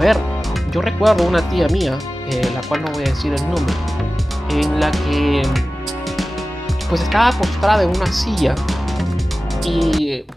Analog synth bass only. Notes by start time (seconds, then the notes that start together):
Already playing: C#2
0.44 G#1
1.18 C#2
3.06 D#2
3.57 D#2
4.31 C#2
4.93 D#2
5.44 A#1
6.81 C#2
7.44 D#2
7.94 A#1
8.06 C#2
8.57 C#2
9.31 G#1
9.93 C#2